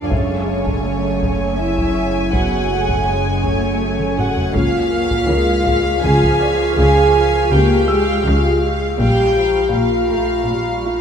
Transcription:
Already playing: F3 D4 D5
0.10 F#1 F#2 G#3 C#4 G#4 C#5 E5 G#5, taiko
0.67 taiko
0.86 A3
1.23 taiko
1.59 C#4 E4 E5
1.78 taiko
1.95 C#5
2.33 B3 F#4 F#5, taiko
2.70 A3
2.89 taiko
3.07 G#3 C#4 C#5
3.43 A3, taiko
4.00 taiko mid
4.18 F#4 F#5, taiko low-mid
4.37 taiko low
4.55 C#2 C#3 A#3 F4 F5 C#6 F6 B6, taiko
4.94 F5
5.11 taiko
5.27 C#2 C#3 G#3 A#3 A#4 F5
5.67 F5, taiko
6.03 C#2 C#3 F3 G#4 F5 G#5
6.23 taiko
6.40 D5 F5
6.76 C#2 C#3 G#4 F5 G#5
7.14 F5
7.51 C#2 C#3 A#3 G4 F5 G5
7.88 G#3 F5 E6
8.26 C#2 C#3 F4 F5
8.64 F5
8.99 A#1 A#2 G3 F4 G4 F5 G5 A#5 B5 C#6, taiko
9.37 F3 F5
9.74 A#1 A#2 A#3 F4 F5
10.10 A3 F5, taiko
10.46 A#1 A#2 G3 F5
10.85 A3 F4 F5

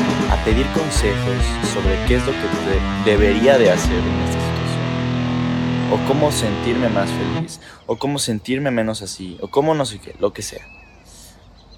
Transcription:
0.06 E2 B2 E3, snare
0.20 snare
0.29 E2 E3, kick, open hi-hat
0.51 G2 G3, kick
0.75 snare, open hi-hat
0.95 B2 B3, kick
1.18 open hi-hat
1.38 A#2 A#3, kick
1.62 snare, open hi-hat
1.85 A2 A3, kick
2.06 B2 B3, kick, open hi-hat
2.29 E2 E3
2.52 snare, open hi-hat
2.73 G2 G3, kick
2.96 open hi-hat
3.17 A#2 A#3, kick
3.41 snare
3.52 snare
3.61 E2 E3, snare
3.75 snare
3.81 E2 B2, kick, floor tom, ride bell
3.86 E3

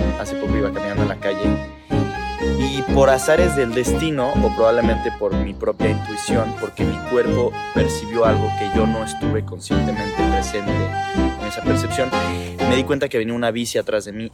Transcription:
Already playing: D#4 D#5
0.00 C2 F3 C4 F4
0.26 C#4 C#5
0.46 C#2 C#3 G#3 C#4 D#4 G#4
0.74 D#4 D#5
0.95 G#1 C#3 G#3 C#4 D#4 F4 G#4 F5
1.21 D#4 D#5
1.43 C#2 C#3 G#3 C#4 D#4 G#4
1.90 G#1 C#3 G#3 C#4 D#4 G4 G#4 G5
2.14 B1 G#4 G#5
2.38 C#2 C#4 F4 A#4 A#5
2.61 G#4 G#5
2.73 G4 G5
2.87 C#2 C#4 F4 G#4 A#4 G#5
2.98 G4 G5
3.22 F4 F5
3.37 C#2 C#4 F4 A#4
3.71 D#4 D#5
3.86 C#2 C#4 F4 A#4
3.95 F4 F5
4.19 G#4 G#5
4.34 C2 C3 F3 G#3 C4 F4
4.83 C2 C3 F3 G#3 C4 F4
5.31 C2 C3 E3 G3 C4 E4
5.79 G1 C3 E3 G3 C4 E4 G4 G5
6.05 G#4 G#5
6.28 G#1 G#3 C4 D#4 G4 A#4 G5
6.55 F4 F5
6.78 D#2 G#3 C4 D#4 F4 A#4 F5
7.04 D#4 D#5
7.25 G#1 G#3 C4 D#4 A#4 C5
7.31 C6
7.52 G#4 G#5
7.75 D#2 G#3 C4 D#4 A#4 A#5
8.13 G#4 G#5
8.23 G1 D3 G3 B3 D4 G4
8.28 G5
8.73 D2 D3 G3 B3 D4 G4
9.22 G1 D3 G3 B3 D4 G4
9.70 D2 D3 G3 B3 D4 F#4 G4 F#5
9.95 A#1 A4 A5
10.17 C2 C3 E3 G3 C4 E4 G4
10.22 G5
10.43 F4 F5
10.66 G1 C3 E3 G3 C4 E4 E5
10.89 G4 G5
11.15 C2 C3 E3 G3 C4 E4
11.38 F4 F5
11.63 G1 C3 E3 G3 C4 E4 E5
11.88 D#2 F4 F5
12.12 F2 F3 G#3 C4 F4 G#4 C5 F5 G#5
12.59 F2 F3 G#3 C4 F4 G#4 C5 F5 G#5

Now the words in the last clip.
Hace poco iba caminando en la calle y por azares del destino, o probablemente por mi propia intuición, porque mi cuerpo percibió algo que yo no estuve conscientemente presente en esa percepción, me di cuenta que venía una bici atrás de mí.